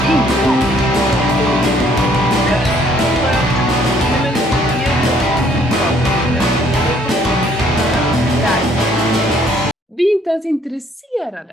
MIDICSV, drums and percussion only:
0, 0, Header, 1, 2, 480
1, 0, Start_track
1, 0, Tempo, 340329
1, 1829, Time_signature, 4, 2, 24, 8
1, 13695, End_track
2, 0, Start_track
2, 0, Title_t, "Drums"
2, 394, Note_on_c, 9, 49, 68
2, 400, Note_on_c, 9, 38, 125
2, 536, Note_off_c, 9, 49, 0
2, 541, Note_off_c, 9, 38, 0
2, 632, Note_on_c, 9, 36, 89
2, 773, Note_off_c, 9, 36, 0
2, 854, Note_on_c, 9, 49, 77
2, 870, Note_on_c, 9, 36, 126
2, 995, Note_off_c, 9, 49, 0
2, 1011, Note_off_c, 9, 36, 0
2, 1109, Note_on_c, 9, 36, 90
2, 1250, Note_off_c, 9, 36, 0
2, 1329, Note_on_c, 9, 49, 74
2, 1335, Note_on_c, 9, 38, 118
2, 1470, Note_off_c, 9, 49, 0
2, 1476, Note_off_c, 9, 38, 0
2, 1590, Note_on_c, 9, 36, 109
2, 1731, Note_off_c, 9, 36, 0
2, 1822, Note_on_c, 9, 49, 69
2, 1963, Note_off_c, 9, 49, 0
2, 2292, Note_on_c, 9, 49, 68
2, 2298, Note_on_c, 9, 38, 124
2, 2433, Note_off_c, 9, 49, 0
2, 2439, Note_off_c, 9, 38, 0
2, 2543, Note_on_c, 9, 36, 89
2, 2684, Note_off_c, 9, 36, 0
2, 2778, Note_on_c, 9, 49, 70
2, 2785, Note_on_c, 9, 36, 125
2, 2920, Note_off_c, 9, 49, 0
2, 2926, Note_off_c, 9, 36, 0
2, 3026, Note_on_c, 9, 36, 90
2, 3167, Note_off_c, 9, 36, 0
2, 3253, Note_on_c, 9, 49, 69
2, 3259, Note_on_c, 9, 38, 124
2, 3394, Note_off_c, 9, 49, 0
2, 3400, Note_off_c, 9, 38, 0
2, 3505, Note_on_c, 9, 36, 90
2, 3646, Note_off_c, 9, 36, 0
2, 3737, Note_on_c, 9, 49, 67
2, 3743, Note_on_c, 9, 36, 117
2, 3878, Note_off_c, 9, 49, 0
2, 3884, Note_off_c, 9, 36, 0
2, 4212, Note_on_c, 9, 49, 70
2, 4218, Note_on_c, 9, 38, 124
2, 4353, Note_off_c, 9, 49, 0
2, 4359, Note_off_c, 9, 38, 0
2, 4458, Note_on_c, 9, 36, 88
2, 4599, Note_off_c, 9, 36, 0
2, 4696, Note_on_c, 9, 49, 70
2, 4699, Note_on_c, 9, 36, 119
2, 4837, Note_off_c, 9, 49, 0
2, 4840, Note_off_c, 9, 36, 0
2, 4943, Note_on_c, 9, 36, 82
2, 5084, Note_off_c, 9, 36, 0
2, 5196, Note_on_c, 9, 38, 71
2, 5337, Note_off_c, 9, 38, 0
2, 5425, Note_on_c, 9, 38, 97
2, 5566, Note_off_c, 9, 38, 0
2, 5658, Note_on_c, 9, 36, 108
2, 5660, Note_on_c, 9, 49, 63
2, 5799, Note_off_c, 9, 36, 0
2, 5801, Note_off_c, 9, 49, 0
2, 6135, Note_on_c, 9, 49, 69
2, 6141, Note_on_c, 9, 38, 124
2, 6276, Note_off_c, 9, 49, 0
2, 6282, Note_off_c, 9, 38, 0
2, 6377, Note_on_c, 9, 36, 109
2, 6518, Note_off_c, 9, 36, 0
2, 6610, Note_on_c, 9, 49, 69
2, 6751, Note_off_c, 9, 49, 0
2, 6854, Note_on_c, 9, 36, 101
2, 6995, Note_off_c, 9, 36, 0
2, 7095, Note_on_c, 9, 49, 64
2, 7100, Note_on_c, 9, 38, 127
2, 7236, Note_off_c, 9, 49, 0
2, 7241, Note_off_c, 9, 38, 0
2, 7336, Note_on_c, 9, 36, 112
2, 7477, Note_off_c, 9, 36, 0
2, 7575, Note_on_c, 9, 36, 102
2, 7584, Note_on_c, 9, 49, 62
2, 7716, Note_off_c, 9, 36, 0
2, 7725, Note_off_c, 9, 49, 0
2, 8052, Note_on_c, 9, 49, 64
2, 8057, Note_on_c, 9, 38, 118
2, 8193, Note_off_c, 9, 49, 0
2, 8198, Note_off_c, 9, 38, 0
2, 8537, Note_on_c, 9, 36, 120
2, 8550, Note_on_c, 9, 49, 75
2, 8678, Note_off_c, 9, 36, 0
2, 8691, Note_off_c, 9, 49, 0
2, 9028, Note_on_c, 9, 49, 73
2, 9033, Note_on_c, 9, 38, 123
2, 9169, Note_off_c, 9, 49, 0
2, 9175, Note_off_c, 9, 38, 0
2, 9500, Note_on_c, 9, 49, 70
2, 9502, Note_on_c, 9, 36, 110
2, 9641, Note_off_c, 9, 49, 0
2, 9643, Note_off_c, 9, 36, 0
2, 9997, Note_on_c, 9, 49, 73
2, 10003, Note_on_c, 9, 38, 125
2, 10138, Note_off_c, 9, 49, 0
2, 10144, Note_off_c, 9, 38, 0
2, 10226, Note_on_c, 9, 36, 112
2, 10367, Note_off_c, 9, 36, 0
2, 10473, Note_on_c, 9, 49, 70
2, 10614, Note_off_c, 9, 49, 0
2, 10712, Note_on_c, 9, 36, 109
2, 10853, Note_off_c, 9, 36, 0
2, 10962, Note_on_c, 9, 49, 66
2, 10967, Note_on_c, 9, 38, 123
2, 11103, Note_off_c, 9, 49, 0
2, 11108, Note_off_c, 9, 38, 0
2, 11193, Note_on_c, 9, 36, 114
2, 11334, Note_off_c, 9, 36, 0
2, 11453, Note_on_c, 9, 38, 70
2, 11594, Note_off_c, 9, 38, 0
2, 11682, Note_on_c, 9, 38, 62
2, 11823, Note_off_c, 9, 38, 0
2, 11934, Note_on_c, 9, 38, 86
2, 12075, Note_off_c, 9, 38, 0
2, 12162, Note_on_c, 9, 38, 70
2, 12303, Note_off_c, 9, 38, 0
2, 12403, Note_on_c, 9, 38, 100
2, 12544, Note_off_c, 9, 38, 0
2, 12652, Note_on_c, 9, 38, 81
2, 12793, Note_off_c, 9, 38, 0
2, 12873, Note_on_c, 9, 38, 109
2, 13014, Note_off_c, 9, 38, 0
2, 13119, Note_on_c, 9, 38, 94
2, 13260, Note_off_c, 9, 38, 0
2, 13351, Note_on_c, 9, 36, 105
2, 13356, Note_on_c, 9, 57, 114
2, 13492, Note_off_c, 9, 36, 0
2, 13497, Note_off_c, 9, 57, 0
2, 13695, End_track
0, 0, End_of_file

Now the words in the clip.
ingen någonting. aning och jag Nej. kunde inte bry mig mindre. Nej. För att, nej men det har vi också kommit tillbaka till flera gånger, att vi har ju kommit in i den här läget där vi, vi är inte ens intresserade.